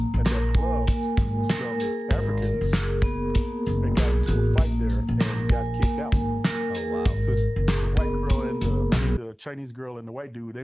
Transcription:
Already playing: A#3
0.14 A#1
0.25 A#4, snare, clap, closed hi-hat
0.55 G#5, kick, shaker
0.87 A#3, kick, closed hi-hat
1.17 G#1, kick, closed hi-hat, shaker
1.50 A#4, snare, clap, closed hi-hat
1.80 G#4, closed hi-hat, shaker
2.11 G#1 A#4, kick, closed hi-hat
2.42 shaker
2.61 F#1
2.73 G#4, snare, clap, closed hi-hat
3.02 B3, kick, shaker
3.35 A#3, kick, closed hi-hat
3.66 F#1, shaker
3.97 B1 G#4, snare, clap, closed hi-hat
4.26 A1 F#4, closed hi-hat, shaker
4.57 A#1 A#3, kick, closed hi-hat
4.90 shaker
5.08 A#1
5.20 A#4, snare, clap, closed hi-hat
5.49 G#5, kick, shaker
5.82 A#3, kick, closed hi-hat
6.12 G#1, kick, closed hi-hat, shaker
6.44 A#4, snare, clap, closed hi-hat
6.75 G#4, closed hi-hat, shaker
7.05 G#1 A#4, kick, closed hi-hat
7.37 shaker
7.56 F#1
7.68 G#4, snare, clap, closed hi-hat
7.97 B3, kick, shaker
8.29 A#3, kick, closed hi-hat
8.61 F#1, closed hi-hat, shaker
8.92 B1 G#4, snare, clap, closed hi-hat

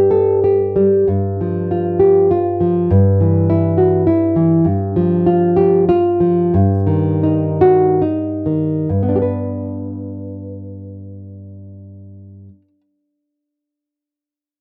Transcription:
Already playing: G2 G3 G4
0.11 A4
0.44 G4
0.76 G3
1.08 G2
1.41 F3
1.71 F4
2.00 G4
2.31 F4
2.60 F3
2.91 G2
3.21 E3
3.50 E4
3.78 F#4
4.07 E4
4.36 E3
4.65 G2
4.96 F3
5.26 F4
5.56 G4
5.89 F4
6.20 F3
6.54 G2
6.87 D#3
7.23 D#4
7.61 F#4
8.02 D#4
8.46 D#3
8.89 G2
9.03 B3
9.09 D4
9.16 G4
9.22 B4

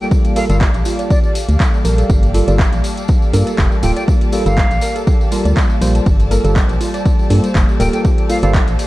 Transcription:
Already playing: G3 A#3 F4 G4 A4 D5 F5 A5
0.00 tambourine
0.11 kick, ride, tambourine
0.25 closed hi-hat, tambourine
0.36 G3 A#3 F4 A4 A#4 F5, open hi-hat, ride, tambourine
0.49 G1 G3 A#3 F4 A4 F5, closed hi-hat, tambourine
0.61 G4, kick, clap, ride, tambourine
0.74 A#1, closed hi-hat, tambourine
0.85 F4, open hi-hat, ride, tambourine
0.99 D5, closed hi-hat, tambourine
1.10 D5, kick, ride, tambourine
1.24 D5, tambourine
1.35 open hi-hat, ride, tambourine
1.49 D2, closed hi-hat, tambourine
1.60 kick, clap, ride, tambourine
1.74 tambourine
1.85 A#1 A#4, open hi-hat, ride, tambourine
1.98 A4, closed hi-hat, tambourine
2.10 G1 G4, kick, ride, tambourine
2.23 closed hi-hat, tambourine
2.34 G3 A#3 F4 A4, open hi-hat, ride, tambourine
2.48 G1 G3 A#3 F4 A4 D5, closed hi-hat, tambourine
2.59 D5, kick, clap, ride, tambourine
2.73 A#1, closed hi-hat, tambourine
2.84 open hi-hat, ride, tambourine
2.97 closed hi-hat, tambourine
3.08 kick, ride, tambourine
3.22 tambourine
3.33 G2 G3 A#3 F4 A4 A#4, open hi-hat, ride, tambourine
3.47 A4, closed hi-hat, tambourine
3.58 F1 G4, kick, clap, ride, tambourine
3.72 tambourine
3.83 D1 G3 A#3 F4 A4 G5, open hi-hat, ride, tambourine
3.97 D5 G5, closed hi-hat, tambourine
4.08 D5, kick, ride, tambourine
4.21 closed hi-hat, tambourine
4.32 G3 A#3 F4 A4, open hi-hat, ride, tambourine
4.46 G1 G3 A#3 F4 A4 F5, closed hi-hat, tambourine
4.57 kick, clap, ride, tambourine
4.71 A#1, closed hi-hat, tambourine
4.81 A#4, open hi-hat, ride, tambourine
4.96 A4, closed hi-hat, tambourine
5.07 G4, kick, ride, tambourine
5.21 tambourine
5.32 G3 A#3 F4 A#4, open hi-hat, ride, tambourine
5.45 D2 D5, closed hi-hat, tambourine
5.57 D5, kick, clap, ride, tambourine
5.70 tambourine
5.81 A#1 G3 A#3 F4 C5, open hi-hat, ride, tambourine
5.95 closed hi-hat, tambourine
6.06 G1 C5, kick, ride, tambourine
6.20 closed hi-hat, tambourine
6.31 G3 A#3 F4 A4 A#4, open hi-hat, ride, tambourine
6.44 G1 G3 A#3 F4 A4, closed hi-hat, tambourine
6.56 G4, kick, clap, ride, tambourine
6.69 A#1, closed hi-hat, tambourine
6.81 F4, open hi-hat, ride, tambourine
6.94 D5, closed hi-hat, tambourine
7.05 D5, kick, ride, tambourine
7.19 tambourine
7.30 G2 G3 A#3 F4 A4, open hi-hat, ride, tambourine
7.44 closed hi-hat, tambourine
7.55 F1, kick, clap, ride, tambourine
7.69 tambourine
7.80 D1 G3 A#3 F4 A4 A#4 G5, open hi-hat, ride, tambourine
7.93 A4 G5, closed hi-hat, tambourine
8.05 G4, kick, ride, tambourine
8.18 closed hi-hat, tambourine
8.29 G3 A#3 F4 A4 F5, open hi-hat, ride, tambourine
8.42 G1 G3 A#3 F4 A4 D5 F5, closed hi-hat, tambourine
8.54 D5, kick, clap, ride, tambourine
8.68 A#1, closed hi-hat, tambourine
8.79 open hi-hat, ride, tambourine

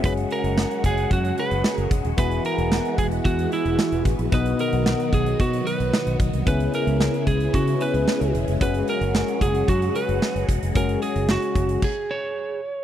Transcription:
Already playing: C#3
0.03 F#1 F#3 G#3 C#4 F#4 G#4 B4, kick, closed hi-hat
0.17 closed hi-hat
0.30 A#4, closed hi-hat
0.44 F#1, closed hi-hat
0.58 snare
0.71 closed hi-hat
0.84 F#1 G#4, kick, closed hi-hat
0.98 closed hi-hat
1.11 F#2 F#4, kick, closed hi-hat
1.25 closed hi-hat
1.38 B4, closed hi-hat
1.51 F#1, closed hi-hat
1.64 snare
1.75 F#1 A#4, closed hi-hat
1.91 E1, kick, closed hi-hat
2.04 D#1, closed hi-hat
2.17 E1 E3 B3 E4 F#4 G#4 B4, kick, closed hi-hat
2.31 closed hi-hat
2.45 A#4, closed hi-hat
2.58 E1, closed hi-hat
2.72 snare
2.85 closed hi-hat
2.98 E1 G#4, kick, closed hi-hat
3.11 closed hi-hat
3.25 E2 F#4, kick, closed hi-hat
3.39 closed hi-hat
3.52 E4, closed hi-hat
3.65 E1, closed hi-hat
3.79 snare
3.92 E1, closed hi-hat
4.05 A1, kick, closed hi-hat
4.19 A#1, closed hi-hat
4.32 B1 B2 D#3 F#3 B3 D#4 F#4 B4 D#5, kick, closed hi-hat
4.46 closed hi-hat
4.59 A#4, closed hi-hat
4.73 B1, closed hi-hat
4.86 snare
5.00 closed hi-hat
5.13 B1 G#4, kick, closed hi-hat
5.26 closed hi-hat
5.40 B2 F#4, kick, closed hi-hat
5.53 closed hi-hat
5.67 B4, closed hi-hat
5.80 B1, closed hi-hat
5.94 snare
6.07 B1, closed hi-hat
6.20 B1, kick, closed hi-hat
6.33 C2, closed hi-hat
6.46 C#2 C#3 G#3 B3 C#4 E4 G#4 B4, kick, closed hi-hat
6.60 closed hi-hat
6.74 A#4, closed hi-hat
6.87 C#2, closed hi-hat
7.01 snare
7.14 closed hi-hat
7.27 C#2 G#4, kick, closed hi-hat
7.40 closed hi-hat
7.54 C#3 F#4, kick, closed hi-hat
7.67 closed hi-hat
7.80 B3 C#4 E4 G#4 B4, closed hi-hat
7.94 C#2, closed hi-hat
8.08 snare
8.21 C#2, closed hi-hat
8.34 E1, closed hi-hat
8.47 F1, closed hi-hat
8.60 F#1 F#3 G#3 C#4 F#4 G#4 B4, kick, closed hi-hat
8.74 closed hi-hat
8.88 A#4, closed hi-hat
9.01 F#1, closed hi-hat
9.15 snare
9.28 closed hi-hat
9.41 F#1 G#4, kick, closed hi-hat
9.55 closed hi-hat
9.68 F#2 F#4, kick, closed hi-hat
9.82 closed hi-hat
9.95 B4, closed hi-hat
10.09 F#1, closed hi-hat
10.22 snare
10.35 F#1, closed hi-hat
10.49 E1, kick, closed hi-hat
10.63 F1, closed hi-hat
10.74 G#3 C#4 F#4 G#4 A#4, kick, closed hi-hat
10.89 closed hi-hat
11.02 G#4, closed hi-hat
11.16 F#1, closed hi-hat
11.29 F#4, snare
11.42 closed hi-hat
11.55 F#1, kick, closed hi-hat
11.69 closed hi-hat
11.82 G#4, kick, crash
12.11 C#5

